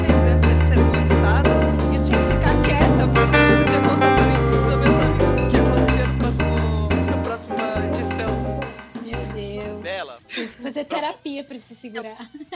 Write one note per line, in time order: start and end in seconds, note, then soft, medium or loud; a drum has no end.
0.00 0.26 G#3 medium
0.00 0.26 F4 medium
0.08 0.88 D#2 loud
0.08 0.32 F3 medium
0.08 0.33 G#3 medium
0.08 0.33 C4 medium
0.08 0.33 D4 loud
0.08 high bongo medium
0.08 low bongo medium
0.08 high conga medium
0.08 high timbale medium
0.08 low timbale medium
0.08 maracas medium
0.26 maracas soft
0.42 0.66 F3 medium
0.42 0.66 G3 medium
0.42 0.67 A#3 medium
0.42 0.67 D4 medium
0.42 high bongo medium
0.42 high conga soft
0.42 high timbale medium
0.42 claves medium
0.42 maracas medium
0.59 high conga soft
0.59 high timbale medium
0.59 maracas soft
0.76 1.00 F3 medium
0.76 1.00 G3 medium
0.76 1.01 A#3 medium
0.76 1.01 D4 loud
0.76 high bongo medium
0.76 high conga medium
0.76 low timbale medium
0.76 maracas medium
0.93 1.41 D#2 medium
0.93 high bongo soft
0.93 high conga soft
0.93 high timbale medium
0.93 claves medium
0.93 maracas soft
1.10 1.34 F3 loud
1.10 1.34 G3 medium
1.10 1.34 A#3 medium
1.10 1.35 D4 loud
1.10 high bongo medium
1.10 high conga soft
1.10 high timbale medium
1.10 maracas medium
1.27 high bongo soft
1.27 high conga soft
1.27 maracas soft
1.44 2.24 D2 medium
1.44 1.68 F3 loud
1.44 1.68 G3 medium
1.44 1.69 A#3 medium
1.44 1.69 D#4 loud
1.44 high bongo medium
1.44 low bongo medium
1.44 high conga soft
1.44 high timbale medium
1.44 low timbale medium
1.44 claves medium
1.44 maracas medium
1.61 high bongo soft
1.61 high conga soft
1.61 high timbale medium
1.61 maracas soft
1.78 2.03 F3 medium
1.78 2.03 G#3 medium
1.78 2.03 C4 medium
1.78 2.03 D4 medium
1.78 high bongo medium
1.78 high conga soft
1.78 maracas medium
1.95 high conga soft
1.95 maracas soft
2.11 2.37 F3 loud
2.11 2.37 G#3 medium
2.11 2.37 C4 medium
2.11 2.37 D4 medium
2.11 high bongo medium
2.11 high conga medium
2.11 high timbale medium
2.11 low timbale medium
2.11 claves medium
2.11 maracas medium
2.29 2.61 G1 medium
2.29 high bongo soft
2.29 high conga soft
2.29 high timbale medium
2.29 maracas soft
2.45 2.70 D#3 medium
2.45 2.70 F3 medium
2.45 2.70 B3 medium
2.45 2.71 D4 loud
2.45 high bongo medium
2.45 high conga soft
2.45 maracas medium
2.63 2.80 B1 medium
2.63 high bongo soft
2.63 high conga soft
2.63 high timbale medium
2.63 claves medium
2.63 maracas soft
2.79 3.60 C2 loud
2.79 3.04 D#3 loud
2.79 3.04 F3 medium
2.79 3.04 B3 medium
2.79 3.04 D4 loud
2.79 2.96 G5 medium
2.79 high bongo medium
2.79 low bongo medium
2.79 high conga medium
2.79 high timbale medium
2.79 low timbale medium
2.79 maracas medium
2.98 3.14 F5 medium
2.98 maracas soft
3.13 3.38 D#3 medium
3.13 3.38 G3 medium
3.13 3.39 A#3 medium
3.13 3.23 A#3 medium
3.13 3.39 D4 medium
3.13 3.21 G4 medium
3.13 high bongo medium
3.13 high conga soft
3.13 high timbale medium
3.13 claves medium
3.13 maracas medium
3.32 3.64 D4 loud
3.32 3.64 A#4 medium
3.32 high conga soft
3.32 high timbale medium
3.32 maracas soft
3.48 3.73 D#3 medium
3.48 3.73 G3 medium
3.48 3.73 A#3 medium
3.48 3.73 D4 medium
3.48 high bongo medium
3.48 high conga medium
3.48 low timbale medium
3.48 maracas medium
3.66 4.14 G2 medium
3.66 3.98 C4 medium
3.66 3.99 G4 medium
3.66 high bongo soft
3.66 high conga soft
3.66 high timbale medium
3.66 claves medium
3.66 maracas soft
3.83 4.08 D#3 medium
3.83 4.08 G3 medium
3.83 4.08 A#3 medium
3.83 4.08 D4 medium
3.83 high bongo medium
3.83 high conga soft
3.83 high timbale medium
3.83 maracas medium
4.01 4.38 C4 loud
4.01 4.35 G4 medium
4.01 high bongo soft
4.01 high conga soft
4.01 maracas soft
4.17 4.97 C2 medium
4.17 4.42 D#3 medium
4.17 4.42 G3 medium
4.17 4.42 A#3 medium
4.17 4.42 D4 medium
4.17 high bongo medium
4.17 low bongo medium
4.17 high conga soft
4.17 high timbale medium
4.17 low timbale medium
4.17 claves medium
4.17 maracas medium
4.35 5.21 A#3 medium
4.35 5.54 G4 medium
4.35 high bongo soft
4.35 high conga soft
4.35 high timbale medium
4.35 maracas soft
4.51 4.76 D#3 medium
4.51 4.76 G3 medium
4.51 4.76 A#3 medium
4.51 4.77 C4 medium
4.51 high bongo medium
4.51 high conga soft
4.51 maracas medium
4.64 high bongo medium
4.64 high conga soft
4.70 maracas soft
4.85 5.10 D#3 loud
4.85 5.10 G3 medium
4.85 5.11 A#3 medium
4.85 5.11 D#4 loud
4.85 high conga medium
4.85 high timbale loud
4.85 low timbale medium
4.85 claves medium
4.85 maracas medium
4.99 low bongo medium
4.99 high conga soft
4.99 high timbale medium
5.03 5.34 G1 medium
5.03 maracas soft
5.10 low bongo medium
5.18 5.43 F3 loud
5.18 5.44 G3 medium
5.18 5.44 B3 medium
5.18 5.44 D4 loud
5.18 high conga soft
5.18 high timbale medium
5.18 maracas medium
5.36 5.53 B1 medium
5.36 high conga soft
5.36 claves medium
5.36 maracas soft
5.52 5.84 C2 medium
5.52 5.78 F3 medium
5.52 5.78 G3 medium
5.52 5.78 B3 medium
5.52 5.78 D4 loud
5.52 low bongo medium
5.52 high conga medium
5.52 low timbale loud
5.52 maracas medium
5.66 low timbale medium
5.72 maracas soft
5.77 low bongo loud
5.77 low timbale medium
5.87 6.36 C2 medium
5.87 high bongo medium
5.87 high conga soft
5.87 high timbale medium
5.87 claves medium
5.87 maracas medium
6.05 high conga soft
6.05 high timbale medium
6.05 maracas soft
6.20 high bongo medium
6.20 high conga medium
6.20 low timbale medium
6.20 maracas medium
6.38 6.87 D#2 medium
6.38 6.75 G3 medium
6.38 6.75 A#3 medium
6.38 6.75 D4 medium
6.38 6.75 D#4 medium
6.38 high bongo soft
6.38 high conga soft
6.38 high timbale medium
6.38 claves medium
6.38 maracas soft
6.56 high bongo medium
6.56 high conga soft
6.56 high timbale medium
6.56 maracas medium
6.73 high bongo soft
6.73 high conga soft
6.73 maracas soft
6.90 7.21 F2 medium
6.90 7.02 G3 medium
6.90 7.03 A#3 medium
6.90 7.02 D4 medium
6.90 7.02 D#4 medium
6.90 high bongo medium
6.90 low bongo medium
6.90 high conga soft
6.90 high timbale medium
6.90 low timbale medium
6.90 claves medium
6.90 maracas medium
7.07 7.24 G3 medium
7.07 7.25 A#3 medium
7.07 7.25 D4 medium
7.07 7.25 D#4 medium
7.07 high bongo soft
7.07 high conga soft
7.07 high timbale medium
7.07 maracas soft
7.23 high bongo medium
7.23 high conga soft
7.23 maracas medium
7.41 high conga soft
7.41 maracas soft
7.50 7.68 G#3 medium
7.50 7.68 C4 medium
7.50 7.68 D#4 medium
7.50 7.68 G4 loud
7.57 high bongo medium
7.57 high conga medium
7.57 high timbale loud
7.57 low timbale medium
7.57 claves medium
7.57 maracas medium
7.75 8.23 F2 medium
7.75 7.82 G#3 medium
7.75 7.82 C4 medium
7.75 7.82 D#4 medium
7.75 7.82 G4 medium
7.75 high bongo soft
7.75 high conga soft
7.75 high timbale medium
7.75 maracas soft
7.84 7.96 G#3 medium
7.84 7.97 C4 medium
7.84 7.97 D#4 medium
7.84 7.97 G4 medium
7.92 high bongo medium
7.92 high conga soft
7.92 maracas medium
8.01 8.19 G#3 medium
8.01 8.20 C4 medium
8.01 8.20 D#4 medium
8.01 8.20 G4 medium
8.10 high bongo soft
8.10 high conga soft
8.10 high timbale medium
8.10 claves medium
8.10 maracas soft
8.25 8.57 C2 medium
8.25 8.38 G#3 medium
8.25 8.39 C4 medium
8.25 8.39 D#4 medium
8.25 8.39 G4 medium
8.25 high bongo medium
8.25 low bongo medium
8.25 high conga medium
8.25 high timbale medium
8.25 low timbale medium
8.25 maracas medium
8.44 8.61 G#3 medium
8.44 8.61 C4 medium
8.44 8.61 D#4 medium
8.44 8.62 G4 medium
8.44 high conga medium
8.44 maracas soft
8.60 high bongo medium
8.60 high conga soft
8.60 high timbale medium
8.60 claves medium
8.78 high conga soft
8.78 high timbale medium
8.95 high bongo medium
8.95 high conga medium
8.95 low timbale medium
9.13 9.60 C2 medium
9.13 9.49 A#3 medium
9.13 9.49 D4 medium
9.13 9.49 D#4 medium
9.13 9.49 G4 medium
9.13 high bongo soft
9.13 high conga soft
9.13 high timbale medium
9.13 claves medium
9.30 high bongo medium
9.30 high conga soft
9.30 high timbale medium
9.47 high bongo soft
9.47 high conga soft
9.64 9.94 F2 medium
9.64 9.76 A#3 medium
9.64 9.76 D4 medium
9.64 9.76 D#4 medium
9.64 9.77 G4 medium
9.64 high bongo medium
9.64 low bongo medium
9.64 high conga soft
9.64 high timbale medium
9.64 low timbale medium
9.64 claves medium
9.81 9.98 A#3 medium
9.81 9.98 D4 medium
9.81 9.99 D#4 medium
9.81 9.99 G4 medium
9.81 high bongo soft
9.81 high conga soft
9.81 high timbale medium
9.99 high bongo medium
9.99 high conga soft
10.16 high conga soft
10.24 10.42 G#3 medium
10.24 10.42 C4 medium
10.24 10.42 D#4 medium
10.24 10.42 G4 medium
10.32 high bongo medium
10.32 high conga medium
10.32 high timbale medium
10.32 low timbale medium
10.32 claves medium
10.49 10.81 C2 medium
10.49 10.56 G#3 medium
10.49 10.56 C4 medium
10.49 10.56 D#4 medium
10.49 10.56 F4 medium
10.49 high bongo soft
10.49 high conga soft
10.49 high timbale medium
10.58 10.70 G#3 medium
10.58 10.70 C4 medium
10.58 10.71 D#4 medium
10.58 10.71 G4 medium
10.66 high bongo medium
10.66 high conga soft
10.76 10.94 G#3 medium
10.76 10.93 C4 medium
10.76 10.93 D#4 medium
10.76 10.94 A#4 medium
10.83 10.99 D#2 medium
10.83 high bongo soft
10.83 high conga soft
10.83 high timbale medium
10.83 claves medium
11.00 11.31 F2 medium
11.00 11.12 G#3 medium
11.00 11.13 C4 medium
11.00 11.13 D#4 medium
11.00 11.13 G4 medium
11.00 high bongo medium
11.00 low bongo medium
11.00 high conga medium
11.00 low timbale medium
11.18 11.35 G#3 medium
11.18 11.35 C4 medium
11.18 11.35 D#4 medium
11.18 11.36 A#4 medium
11.18 low timbale medium